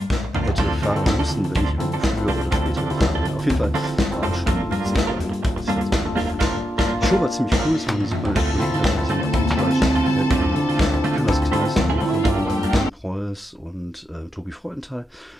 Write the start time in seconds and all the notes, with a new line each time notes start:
0.10 A#1, kick, snare, high conga
0.25 muted clean electric guitar stroke
0.34 C2 A#3 D4 F4 A#4, mid tom, high conga
0.48 muted clean electric guitar stroke, floor tom
0.57 D2 F3 C4 D4 E4 F4 A4, kick, crash, muted conga
0.82 D3 F3 C4 D4 A4, closed hi-hat, muted conga
0.95 D3 F3 C4 D4 E4 F4 A4, closed hi-hat
1.05 D2, muted clean electric guitar stroke, kick, snare, high conga
1.19 F3 C4 D4 A4, closed hi-hat
1.30 D3, muted clean electric guitar stroke, closed hi-hat
1.44 muted clean electric guitar stroke, closed hi-hat
1.55 D2 F3 C4 D4 A4, kick, closed hi-hat
1.70 muted clean electric guitar stroke
1.78 D3 C4 E4 F4 A4, muted clean electric guitar stroke, closed hi-hat, muted conga, low conga
1.92 F3 C4 D4 A4, closed hi-hat
2.03 A#1, kick, snare, high conga
2.17 C4 E4 F4 A4, muted clean electric guitar stroke, closed hi-hat
2.28 C2 F3 C4 D4 A4, open hi-hat, high conga
2.41 muted clean electric guitar stroke, closed hi-hat
2.51 D2 F3 C4 D4 E4 F4 A4, kick, closed hi-hat, muted conga
2.66 closed hi-hat
2.76 D3 F3 C4 D4 A4, closed hi-hat, muted conga
2.90 D3 C4 D4 E4 F4 G4 A4, closed hi-hat
2.97 D2 A4, muted clean electric guitar stroke, kick, high conga
3.02 snare
3.15 F3 C4 D4 A4
3.25 D3, muted clean electric guitar stroke, closed hi-hat
3.39 muted clean electric guitar stroke, closed hi-hat
3.49 D2, muted clean electric guitar stroke, kick, closed hi-hat, low conga
3.63 muted clean electric guitar stroke, closed hi-hat
3.74 D3 F3 C4 D4 E4 F4 A4, closed hi-hat, muted conga
3.87 muted clean electric guitar stroke, closed hi-hat
3.98 G1, kick, snare, high conga
4.11 C4 E4 F4 A4, muted clean electric guitar stroke, closed hi-hat
4.22 F1 F3 C4 D4 A4, open hi-hat, high conga
4.36 muted clean electric guitar stroke, closed hi-hat
4.46 G1 A#3 D4 F4 A4 A#4, kick, closed hi-hat, muted conga
4.71 G2 A#3 D4 F4 A#4, closed hi-hat, muted conga
4.84 G2 A#3 D4 F4 G4 A#4, closed hi-hat
4.94 G1, muted clean electric guitar stroke, kick, snare, high conga
5.07 A#3 D4 F4 A#4
5.18 G2, muted clean electric guitar stroke, closed hi-hat
5.32 muted clean electric guitar stroke, closed hi-hat
5.43 G1, muted clean electric guitar stroke, kick, closed hi-hat
5.56 muted clean electric guitar stroke, closed hi-hat
5.67 G2 A#3 D4 F4 A4 A#4, closed hi-hat, muted conga, low conga
5.81 muted clean electric guitar stroke, closed hi-hat
5.92 G1, kick, snare, high conga
6.05 A#3 D4 F4 A4, muted clean electric guitar stroke
6.16 F1 A#3 D4 F4 A#4, snare, open hi-hat, high conga
6.30 muted clean electric guitar stroke, closed hi-hat
6.39 G1 A#3 D4 F4 A#4, kick, snare, crash
6.78 G1 A#3 D4 F4 A#4, kick, snare
7.02 G1 A#3 D4 F4 A#4, kick, snare
7.52 G1 A#3 D4 F4 A#4, kick, snare, crash
7.87 high tom
8.00 mid tom
8.12 mid tom
8.25 floor tom
8.34 D2 A3 C4 E4 F4 A4 A5, kick, crash, muted conga
8.59 D3 C4 E4 F4 A4, muted clean electric guitar stroke, closed hi-hat, muted conga
8.74 D3 A3 C4 F4 A4, closed hi-hat
8.84 D2, kick, snare, high conga
8.97 C4 E4 F4 A4, muted clean electric guitar stroke, closed hi-hat
9.09 D3 A3 C4 F4 A4, closed hi-hat
9.23 D3, muted clean electric guitar stroke, closed hi-hat
9.32 D2 A#3 C4 E4 F4 A4, muted clean electric guitar stroke, kick, closed hi-hat, muted conga
9.47 muted clean electric guitar stroke, closed hi-hat
9.56 D3 A3 C4 E4 F4 G4 A4, closed hi-hat, muted conga, low conga
9.64 A4
9.71 muted clean electric guitar stroke, closed hi-hat
9.82 D2, muted clean electric guitar stroke, kick, snare, high conga
9.95 A3 C4 F4 A4, closed hi-hat
10.05 D3 C4 E4 F4 A4, muted clean electric guitar stroke, open hi-hat, high conga
10.19 muted clean electric guitar stroke, closed hi-hat
10.30 D2 A3 C4 D4 E4 F4 A4 C5, kick, closed hi-hat, muted conga
10.54 D3 C4 D4 E4 F4 A4, muted clean electric guitar stroke, closed hi-hat, muted conga
10.69 D3 A3 C4 F4 A4, closed hi-hat
10.79 D2, kick, snare, high conga
10.92 C4 E4 F4 A4, muted clean electric guitar stroke, closed hi-hat
11.04 D3 A3 C4 F4 A4, closed hi-hat
11.17 D3, muted clean electric guitar stroke, closed hi-hat
11.28 D2 C4 E4 F4 A4, muted clean electric guitar stroke, kick, closed hi-hat, low conga
11.42 muted clean electric guitar stroke, closed hi-hat
11.51 D3 A3 C4 E4 F4 A4, closed hi-hat, muted conga
11.65 muted clean electric guitar stroke, closed hi-hat
11.76 D2 A3 A4, muted clean electric guitar stroke, kick, snare, high conga
11.84 A#3 A#4
11.90 A3 C4 F4 A4 C5
12.00 D3 C4 D4 E4 F4 A4 D5, muted clean electric guitar stroke, open hi-hat, high conga
12.09 E4 E5
12.14 F4 F5, muted clean electric guitar stroke, closed hi-hat
12.23 G1 A#3 D4 F4 G4 A4 A#4 G5, kick, closed hi-hat
12.28 D4, muted conga
12.39 closed hi-hat
12.47 G2 A#3 D4 F4 A4, muted clean electric guitar stroke, closed hi-hat, muted conga
12.63 G2 A#3 D4 F4 A#4, closed hi-hat
12.73 G1, kick, snare, high conga
12.78 C4
12.85 A#3 D4 F4 A4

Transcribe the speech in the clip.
hätte fahren müssen, wenn ich irgendwie früher oder später gefahren wäre. Auf jeden Fall war es schon äh, ziemlich beeindruckend, was ich da so an Bildern gesehen habe. Die Show war ziemlich cool, es waren super nette Kollegen dabei, Sandra Petra, Jacqueline Feldmann, Jonas Kneißen, Newcomer, äh, Jan Preuß und äh, Tobi Freudenthal.